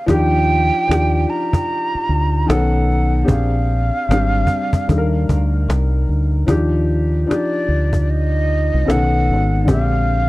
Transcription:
0.06 0.70 D#2 loud
0.06 0.62 F3 loud
0.06 0.63 D4 medium
0.06 0.63 D#4 medium
0.06 0.64 G4 loud
0.06 cajon bass loud
0.11 1.31 G5 loud
0.50 cajon slap soft
0.87 1.25 D#2 medium
0.87 1.96 F3 medium
0.87 1.97 D4 medium
0.87 1.97 D#4 medium
0.87 1.98 G4 medium
0.87 cajon slap loud
1.29 2.50 A#5 medium
1.29 cajon slap soft
1.53 cajon bass loud
1.70 cajon slap soft
1.95 muted fingered electric bass stroke soft
2.09 2.45 D2 medium
2.09 cajon slap soft
2.46 3.25 B1 loud
2.46 3.16 D#3 medium
2.46 3.16 B3 medium
2.46 3.17 C#4 medium
2.46 3.17 A4 medium
2.46 3.29 F#5 medium
2.46 cajon slap loud
2.92 cajon slap soft
3.25 3.90 A#1 loud
3.25 3.82 C4 medium
3.25 3.83 D4 medium
3.25 3.81 G4 medium
3.25 3.83 G#4 medium
3.25 cajon bass loud
3.30 5.65 F5 loud
3.70 cajon slap soft
3.96 cajon slap soft
4.09 4.45 G#1 medium
4.09 4.86 G3 medium
4.09 4.89 C4 medium
4.09 4.88 D4 medium
4.09 cajon slap medium
4.13 4.91 G4 medium
4.47 cajon bass medium
4.73 cajon bass loud
4.88 5.25 D#2 loud
4.88 6.18 G3 medium
4.88 6.19 D4 medium
4.88 6.19 D#4 medium
4.88 4.98 A4 medium
4.88 cajon bass loud
4.98 6.23 A#4 medium
5.29 5.65 D2 medium
5.29 cajon bass medium
5.68 6.04 C2 medium
5.68 cajon slap loud
6.09 6.45 D2 medium
6.09 cajon slap soft
6.47 7.24 D#2 loud
6.47 7.02 F3 medium
6.47 7.03 D4 medium
6.47 7.04 D#4 medium
6.47 7.04 G4 loud
6.47 cajon bass loud
6.90 cajon slap soft
7.26 8.35 F3 medium
7.26 8.36 D4 medium
7.26 8.37 D#4 medium
7.26 8.37 G4 medium
7.30 8.12 D5 medium
7.30 cajon slap medium
7.68 8.70 D2 medium
7.68 cajon slap soft
7.93 cajon bass medium
8.10 8.92 D#5 loud
8.10 cajon slap soft
8.49 cajon slap soft
8.74 8.87 C2 medium
8.84 9.31 B1 medium
8.84 8.95 C#3 medium
8.84 9.55 B3 medium
8.84 9.56 C#4 medium
8.84 9.57 A4 medium
8.90 9.58 D#3 medium
8.90 9.70 F#5 loud
8.90 cajon slap medium
9.29 9.68 G#1 medium
9.29 cajon slap soft
9.65 10.28 A#1 medium
9.65 10.21 D3 medium
9.65 10.22 G#3 medium
9.65 10.23 C4 medium
9.65 10.23 G4 medium
9.65 cajon bass loud
9.71 10.28 F5 loud
10.10 cajon slap soft

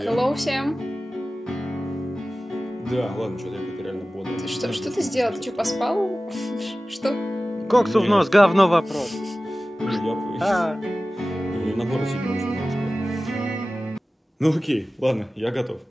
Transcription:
0.09 0.78 F#2 medium
0.09 0.78 C#3 medium
0.09 0.77 F#3 medium
0.09 0.77 A3 medium
0.09 0.79 C#4 medium
0.09 0.80 F#4 medium
0.77 1.12 F#3 medium
0.77 1.13 A3 soft
0.77 1.12 C#4 medium
0.77 1.11 F#4 medium
1.12 1.46 F#3 soft
1.12 1.47 A3 soft
1.12 1.47 C#4 soft
1.12 1.47 F#4 soft
1.46 2.16 F#2 medium
1.46 2.16 C#3 medium
1.46 2.15 F#3 medium
1.46 2.15 A3 medium
1.46 2.17 C#4 medium
1.46 2.18 F#4 medium
2.15 2.51 F#3 soft
2.15 2.51 A3 medium
2.15 2.50 C#4 medium
2.15 2.49 F#4 medium
2.50 2.85 F#3 soft
2.50 2.86 A3 soft
2.50 2.86 C#4 soft
2.50 2.85 F#4 soft
2.85 3.55 B2 medium
2.85 3.53 F#3 medium
2.85 3.56 C#4 medium
2.85 3.54 D4 medium
2.85 3.56 F#4 medium
3.54 4.23 F#3 soft
3.54 4.25 C#4 medium
3.54 4.24 D4 soft
3.54 4.25 F#4 medium
4.24 4.94 B2 medium
4.24 4.92 F#3 medium
4.24 4.95 C#4 medium
4.24 4.94 D4 medium
4.24 4.95 F#4 medium
4.93 5.28 F#3 soft
4.93 5.29 C#4 medium
4.93 5.29 D4 medium
4.93 5.27 F#4 medium
5.28 5.62 C#4 soft
5.28 5.63 D4 soft
5.28 5.63 F#4 soft
5.63 6.32 A3 medium
5.63 6.33 C#4 medium
5.63 6.33 E4 medium
5.63 6.34 B4 medium
6.33 6.67 A3 soft
6.33 6.68 C#4 medium
6.33 6.67 E4 medium
6.33 6.65 B4 medium
6.67 7.01 C#4 soft
6.67 7.02 E4 soft
6.67 7.02 B4 soft
7.02 7.71 A3 medium
7.02 7.71 C#4 medium
7.02 7.72 E4 medium
7.02 7.72 B4 medium
7.71 8.06 A3 medium
7.71 8.07 C#4 medium
7.71 8.06 E4 medium
7.71 8.04 B4 medium
8.05 8.42 C#4 soft
8.05 8.41 E4 soft
8.05 8.41 B4 soft
8.41 9.10 D3 medium
8.41 9.10 A3 medium
8.41 9.10 D4 medium
8.41 9.12 F#4 medium
8.41 9.13 A4 medium
9.10 9.45 A3 medium
9.10 9.45 D4 soft
9.10 9.45 F#4 medium
9.10 9.43 A4 medium
9.44 9.79 D4 soft
9.44 9.79 F#4 soft
9.44 9.79 A4 soft
9.79 10.49 D3 medium
9.79 10.47 A3 medium
9.79 10.48 D4 medium
9.79 10.50 F#4 medium
9.79 10.50 A4 medium
10.48 10.83 A3 medium
10.48 10.84 D4 medium
10.48 10.83 F#4 medium
10.48 10.81 A4 medium
10.82 11.00 F#3 medium
10.82 11.18 D4 soft
10.82 11.18 F#4 soft
10.82 11.18 A4 medium
11.17 11.52 F#2 medium
11.17 11.75 F#2 medium
11.17 11.53 C#3 medium
11.17 11.53 F#3 medium
11.17 11.53 A3 medium
11.17 11.91 A3 medium
11.17 11.52 C#4 medium
11.17 11.51 F#4 medium
11.52 11.85 F#3 soft
11.52 11.86 A3 soft
11.52 11.87 C#4 soft
11.52 11.87 F#4 soft
11.86 12.16 C#3 medium
11.86 12.57 F#3 soft
11.86 12.56 A3 soft
11.86 12.57 C#4 medium
11.86 12.25 C#4 medium
11.86 12.58 F#4 medium
12.22 12.51 F#2 medium
12.22 12.60 B3 medium
12.56 13.26 F#2 medium
12.56 13.26 C#3 medium
12.56 12.86 C#3 medium
12.56 13.25 F#3 medium
12.56 13.26 A3 medium
12.56 13.29 A3 medium
12.56 13.27 C#4 medium
12.56 13.28 F#4 medium
12.92 13.21 F#2 medium
13.25 13.55 A2 medium
13.25 13.96 F#3 soft
13.25 13.96 A3 medium
13.25 13.65 B3 medium
13.25 13.97 C#4 soft
13.25 13.97 F#4 medium
13.62 13.90 A2 medium
13.62 13.97 A3 medium

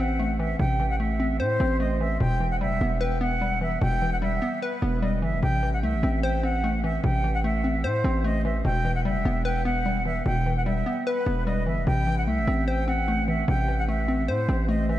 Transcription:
0.00 0.55 A1 loud
0.00 0.19 E3 medium
0.00 0.18 A3 medium
0.00 1.00 C4 medium
0.00 0.80 C5 loud
0.00 0.37 F#5 medium
0.20 0.99 A3 medium
0.39 0.78 E3 medium
0.39 0.57 E5 medium
0.59 1.41 A1 loud
0.59 1.60 C3 medium
0.59 0.88 G5 loud
0.80 1.80 E3 medium
0.90 0.98 F#5 loud
1.00 1.79 A3 medium
1.00 1.38 E5 medium
1.20 1.59 C4 medium
1.40 1.59 A2 loud
1.40 2.20 C5 loud
1.40 1.78 C5 medium
1.60 2.18 A1 loud
1.60 2.21 C4 medium
1.80 2.20 A3 medium
1.80 1.98 D#5 medium
2.00 2.21 E3 medium
2.00 2.18 E5 medium
2.20 2.62 E1 loud
2.20 3.21 B2 loud
2.20 2.49 G5 loud
2.40 3.41 E3 medium
2.51 2.60 F#5 medium
2.61 2.73 F#1 loud
2.61 3.40 G3 medium
2.61 2.99 E5 medium
2.71 2.80 E1 loud
2.81 3.78 E1 loud
2.81 3.20 B3 medium
3.01 4.02 B4 loud
3.01 3.19 G5 medium
3.21 4.22 B3 medium
3.21 3.59 F#5 medium
3.41 4.21 G3 medium
3.61 4.01 E3 medium
3.61 3.79 E5 medium
3.81 4.40 E1 loud
3.81 4.82 B2 medium
3.81 4.11 G5 loud
4.02 5.03 E3 medium
4.13 4.21 F#5 medium
4.22 5.01 G3 medium
4.22 4.60 E5 medium
4.42 4.81 B3 medium
4.62 5.00 B4 medium
4.62 5.43 B4 loud
4.82 5.24 E1 loud
4.82 5.43 B3 medium
5.02 5.43 G3 loud
5.02 5.20 D#5 medium
5.22 5.35 G1 loud
5.22 5.43 E3 medium
5.22 5.40 E5 medium
5.33 5.42 E1 loud
5.43 5.84 A1 loud
5.43 6.43 C3 loud
5.43 5.72 G5 loud
5.63 6.63 E3 medium
5.74 5.82 F#5 medium
5.83 5.95 C2 loud
5.83 6.63 A3 medium
5.83 6.21 E5 medium
5.94 6.03 A1 loud
6.03 7.00 A1 loud
6.03 6.42 C4 medium
6.23 7.24 C5 loud
6.23 6.41 G5 medium
6.43 7.44 C4 medium
6.43 6.81 F#5 medium
6.64 7.43 A3 medium
6.84 7.23 E3 medium
6.84 7.01 E5 medium
7.04 7.86 A1 loud
7.04 8.05 C3 medium
7.04 7.33 G5 loud
7.24 8.25 E3 medium
7.34 7.43 F#5 medium
7.44 8.23 A3 medium
7.44 7.82 E5 medium
7.64 8.04 C4 medium
7.84 8.03 A2 loud
7.84 8.65 C5 loud
7.84 8.22 C5 medium
8.04 8.62 A1 loud
8.04 8.65 C4 medium
8.24 8.65 A3 medium
8.24 8.42 D#5 medium
8.45 8.65 E3 medium
8.45 8.62 E5 medium
8.65 9.07 E1 loud
8.65 9.66 B2 loud
8.65 8.94 G5 loud
8.85 9.86 E3 medium
8.95 9.04 F#5 medium
9.05 9.17 F#1 loud
9.05 9.85 G3 medium
9.05 9.43 E5 medium
9.16 9.25 E1 loud
9.25 10.22 E1 loud
9.25 9.64 B3 medium
9.45 10.46 B4 loud
9.45 9.63 G5 medium
9.65 10.66 B3 medium
9.65 10.03 F#5 medium
9.86 10.65 G3 medium
10.06 10.45 E3 medium
10.06 10.23 E5 medium
10.26 10.84 E1 loud
10.26 11.27 B2 medium
10.26 10.55 G5 loud
10.46 11.47 E3 medium
10.57 10.65 F#5 medium
10.66 11.46 G3 medium
10.66 11.04 E5 medium
10.86 11.25 B3 medium
11.06 11.44 B4 loud
11.06 11.87 B4 loud
11.26 11.68 E1 loud
11.26 11.87 B3 medium
11.47 11.87 G3 loud
11.47 11.64 D#5 medium
11.66 11.79 G1 loud
11.66 11.87 E3 medium
11.66 11.84 E5 medium
11.77 11.86 E1 loud
11.87 12.29 A1 loud
11.87 12.88 C3 medium
11.87 12.16 G5 loud
12.07 13.08 E3 medium
12.18 12.26 F#5 medium
12.27 12.39 C2 loud
12.27 13.07 A3 medium
12.27 12.65 E5 medium
12.38 12.47 A1 loud
12.47 13.44 A1 loud
12.47 12.87 C4 medium
12.67 13.68 C5 loud
12.67 12.85 G5 medium
12.88 13.88 C4 medium
12.88 13.26 F#5 medium
13.08 13.87 A3 medium
13.28 13.67 E3 medium
13.28 13.45 E5 medium
13.48 14.30 A1 loud
13.48 14.49 C3 medium
13.48 13.77 G5 loud
13.68 14.69 E3 medium
13.79 13.87 F#5 medium
13.88 14.67 A3 medium
13.88 14.26 E5 medium
14.08 14.48 C4 medium
14.28 14.48 A2 loud
14.28 14.99 C5 loud
14.28 14.66 C5 medium
14.49 14.99 A1 loud
14.49 14.99 C4 medium
14.69 14.99 A3 medium
14.69 14.86 D#5 medium
14.89 14.99 E3 medium
14.89 14.99 E5 medium

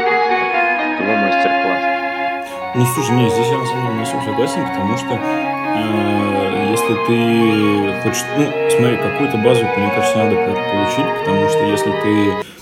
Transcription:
0.00 0.31 A#3 medium
0.00 0.32 F#5 medium
0.06 0.14 G#4 medium
0.06 0.30 G#5 medium
0.29 1.02 B3 medium
0.29 0.52 F#4 medium
0.29 0.39 F#5 medium
0.29 1.02 G#5 medium
0.53 0.77 F4 medium
0.53 0.62 F5 medium
0.78 1.02 D#4 medium
0.78 0.87 D#5 medium
1.03 2.27 C#4 medium
1.03 2.24 F4 medium
1.03 2.25 F5 medium
1.03 2.27 G#5 medium
2.51 3.08 F#2 soft
2.51 2.64 C#5 soft
2.51 3.88 A#5 soft
2.62 2.75 F#5 soft
2.73 2.95 F#4 soft
2.73 2.87 A#5 soft
2.85 2.99 C#6 soft
2.97 3.18 G#4 soft
2.97 3.10 A#5 soft
3.09 3.22 F#5 soft
3.19 3.76 C#2 soft
3.19 3.55 A#4 medium
3.19 3.33 C#5 soft
3.31 3.45 F#5 soft
3.43 3.55 A#5 soft
3.53 3.64 F#4 soft
3.53 3.66 C#6 soft
3.64 3.88 F#4 soft
3.64 3.78 A#5 soft
3.76 3.87 F#5 soft
3.86 4.43 F2 soft
3.86 5.19 C#4 medium
3.86 4.00 C#5 soft
3.86 4.55 B5 soft
3.99 4.11 F5 soft
4.10 4.22 G#5 soft
4.21 4.33 B5 soft
4.32 4.44 G#5 soft
4.43 4.54 F5 soft
4.54 5.09 F#2 soft
4.54 4.67 C#5 soft
4.54 5.19 A#5 soft
4.65 4.77 F#5 soft
4.76 4.89 A#5 soft
4.87 5.00 C#6 soft
4.98 5.11 A#5 soft
5.10 5.19 F#5 soft
5.19 5.75 C#3 soft
5.19 5.41 D#4 medium
5.19 5.32 C#5 soft
5.19 7.80 G#5 soft
5.31 5.43 F5 soft
5.42 5.50 C#4 medium
5.42 5.54 G#5 soft
5.53 5.66 C#6 soft
5.64 5.86 D#4 medium
5.64 5.77 G#5 soft
5.75 5.88 F5 soft
5.86 6.41 G#2 soft
5.86 6.18 F4 medium
5.86 5.99 C#5 soft
5.97 6.09 F5 soft
6.08 6.20 G#5 soft
6.18 6.23 C#4 soft
6.18 6.31 C#6 soft
6.29 6.51 C#4 medium
6.29 6.42 G#5 soft
6.40 6.51 F5 soft
6.51 7.06 C3 soft
6.51 7.82 A#3 medium
6.51 6.64 F#5 soft
6.62 6.75 G#5 soft
6.73 6.86 C6 soft
6.84 6.97 D#6 soft
6.96 7.09 C6 soft
7.07 7.18 G#5 soft
7.17 7.73 C#3 medium
7.17 7.32 F5 soft
7.30 7.43 G#5 soft
7.41 7.53 C#6 soft
7.52 7.64 F6 soft
7.63 7.75 C#6 soft
7.73 7.84 G#5 soft
7.84 8.47 B2 soft
7.84 8.52 D#5 soft
7.84 8.47 G#5 soft
8.07 8.15 F#4 medium
8.29 8.50 G#4 medium
8.51 9.19 C#3 medium
8.51 8.87 A#4 medium
8.51 9.20 E5 soft
8.51 10.49 G#5 soft
8.85 8.95 G#4 medium
8.96 9.18 G#4 medium
9.18 9.85 F#2 medium
9.18 10.53 F#5 medium
9.41 9.62 A#4 medium
9.64 9.87 B4 medium
9.86 10.54 A#2 medium
9.86 10.22 C#5 medium
10.20 10.30 A#4 medium
10.31 10.53 A#4 medium
10.53 11.23 B2 medium
10.53 11.20 D#5 soft
10.53 11.93 A#5 medium
10.76 10.97 F#4 medium
10.99 11.23 G#4 medium
11.22 11.92 D#3 soft
11.22 11.70 A#4 medium
11.22 11.91 D#5 soft
11.69 11.92 G4 medium
11.92 12.42 G#2 soft
11.92 12.42 G#4 medium
11.92 12.42 D#5 soft
11.92 12.42 B5 soft

